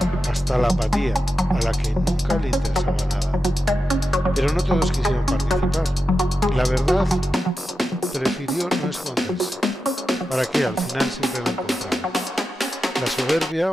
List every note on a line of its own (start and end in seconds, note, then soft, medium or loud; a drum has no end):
0.01 7.32 F#1 medium
0.01 0.07 F#3 loud
0.01 closed hi-hat medium
0.13 0.16 F#3 medium
0.24 closed hi-hat medium
0.36 closed hi-hat medium
0.47 closed hi-hat medium
0.59 0.64 F#3 medium
0.70 0.76 F#3 medium
0.70 closed hi-hat medium
0.82 closed hi-hat medium
0.93 1.01 G#3 loud
0.93 closed hi-hat medium
1.15 1.21 C#4 medium
1.15 closed hi-hat medium
1.28 closed hi-hat medium
1.38 1.44 F#3 loud
1.38 closed hi-hat medium
1.50 1.54 F#3 medium
1.61 closed hi-hat medium
1.73 closed hi-hat medium
1.84 closed hi-hat medium
1.96 2.02 F#3 medium
2.07 2.13 F#3 medium
2.07 closed hi-hat loud
2.19 closed hi-hat medium
2.30 2.39 G#3 loud
2.30 closed hi-hat medium
2.53 2.59 C#4 medium
2.53 closed hi-hat medium
2.65 closed hi-hat medium
2.76 2.82 F#3 loud
2.76 closed hi-hat medium
2.88 2.91 F#3 medium
2.99 closed hi-hat medium
3.11 closed hi-hat medium
3.22 closed hi-hat medium
3.34 3.39 F#3 medium
3.45 3.50 F#3 medium
3.45 closed hi-hat medium
3.57 closed hi-hat medium
3.67 3.76 G#3 loud
3.67 closed hi-hat medium
3.90 3.96 C#4 medium
3.90 closed hi-hat loud
4.02 closed hi-hat medium
4.13 4.19 F#3 loud
4.13 closed hi-hat medium
4.25 4.28 F#3 medium
4.36 closed hi-hat medium
4.48 closed hi-hat medium
4.59 closed hi-hat medium
4.71 4.76 F#3 medium
4.82 4.88 F#3 medium
4.82 closed hi-hat medium
4.94 closed hi-hat medium
5.05 5.14 G#3 loud
5.05 closed hi-hat medium
5.28 5.34 C#4 medium
5.28 closed hi-hat medium
5.40 closed hi-hat medium
5.51 5.56 F#3 loud
5.51 closed hi-hat medium
5.63 5.66 F#3 medium
5.74 closed hi-hat medium
5.86 closed hi-hat medium
5.96 closed hi-hat medium
6.08 6.14 F#3 medium
6.19 6.25 F#3 medium
6.19 closed hi-hat medium
6.31 closed hi-hat medium
6.42 6.51 G#3 loud
6.42 closed hi-hat medium
6.65 closed hi-hat medium
6.77 closed hi-hat medium
6.88 6.94 F#4 loud
6.88 closed hi-hat medium
7.00 7.05 F#3 medium
7.11 7.14 F#3 loud
7.11 closed hi-hat medium
7.23 closed hi-hat medium
7.34 7.40 F#3 loud
7.34 kick loud
7.34 snare soft
7.34 closed hi-hat medium
7.46 7.49 F#3 medium
7.57 7.65 F#1 loud
7.57 open hi-hat loud
7.69 7.76 F#1 medium
7.69 closed hi-hat medium
7.80 kick loud
7.80 snare soft
7.80 closed hi-hat medium
7.92 7.99 F#1 medium
7.92 7.97 F#3 medium
8.02 8.11 F#1 medium
8.02 8.08 F#3 medium
8.02 open hi-hat loud
8.15 8.22 F#1 medium
8.15 closed hi-hat medium
8.25 8.34 G#3 loud
8.25 kick loud
8.25 snare medium
8.25 closed hi-hat medium
8.48 8.57 E1 medium
8.48 8.54 C#4 medium
8.48 open hi-hat loud
8.60 8.68 F#1 medium
8.60 closed hi-hat medium
8.71 8.77 F#3 loud
8.71 kick loud
8.71 snare medium
8.71 closed hi-hat medium
8.83 8.86 F#3 medium
8.94 9.03 F#1 medium
8.94 open hi-hat loud
9.06 9.14 F#1 medium
9.06 closed hi-hat medium
9.17 kick loud
9.17 snare medium
9.17 closed hi-hat medium
9.29 9.34 F#3 medium
9.40 9.49 F#1 loud
9.40 9.46 F#3 medium
9.40 open hi-hat loud
9.52 9.60 F#1 medium
9.52 closed hi-hat medium
9.63 9.72 G#3 loud
9.63 kick loud
9.63 snare medium
9.63 closed hi-hat medium
9.75 9.83 F#1 medium
9.86 9.94 F#1 medium
9.86 9.92 C#4 medium
9.86 open hi-hat loud
9.98 10.06 F#1 medium
9.98 closed hi-hat medium
10.09 10.14 F#3 loud
10.09 kick loud
10.09 snare medium
10.09 closed hi-hat medium
10.21 10.24 F#3 medium
10.31 10.40 E1 medium
10.31 open hi-hat loud
10.44 10.51 F#1 medium
10.44 closed hi-hat medium
10.54 kick loud
10.54 snare medium
10.54 closed hi-hat medium
10.66 10.72 F#3 medium
10.77 10.86 F#1 medium
10.77 10.83 F#3 medium
10.77 open hi-hat loud
10.89 10.97 F#1 medium
10.89 closed hi-hat medium
11.00 11.09 G#3 loud
11.00 kick loud
11.00 snare medium
11.00 closed hi-hat medium
11.23 11.32 F#1 loud
11.23 11.29 C#4 medium
11.23 snare medium
11.23 open hi-hat loud
11.35 11.43 F#1 medium
11.35 closed hi-hat medium
11.46 11.52 F#3 loud
11.46 kick loud
11.46 snare medium
11.46 closed hi-hat medium
11.58 11.66 F#1 medium
11.58 11.61 F#3 medium
11.69 11.78 F#1 medium
11.69 snare medium
11.69 open hi-hat loud
11.81 11.89 F#1 medium
11.81 closed hi-hat medium
11.92 kick loud
11.92 snare medium
11.92 closed hi-hat medium
12.04 12.09 F#3 medium
12.15 12.23 E1 medium
12.15 12.21 F#3 medium
12.15 snare medium
12.15 open hi-hat loud
12.27 12.35 F#1 medium
12.27 closed hi-hat medium
12.38 12.46 G#3 loud
12.38 kick loud
12.38 snare medium
12.38 closed hi-hat medium
12.61 12.66 C#4 medium
12.61 snare medium
12.61 open hi-hat loud
12.73 12.80 F#1 medium
12.73 closed hi-hat medium
12.83 12.89 F#3 loud
12.83 kick loud
12.83 snare loud
12.83 closed hi-hat medium
12.95 12.99 F#3 medium
12.95 snare medium
13.06 snare loud
13.06 open hi-hat loud
13.18 13.26 F#1 medium
13.18 snare medium
13.18 closed hi-hat medium
13.29 kick loud
13.29 snare medium
13.29 closed hi-hat medium
13.41 13.47 F#3 medium
13.41 snare medium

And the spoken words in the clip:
hasta la apatía, a la que nunca le interesaba nada. Pero no todos quisieron participar. La verdad prefirió no esconderse. ¿Para qué? Al final siempre la encontraban. La soberbia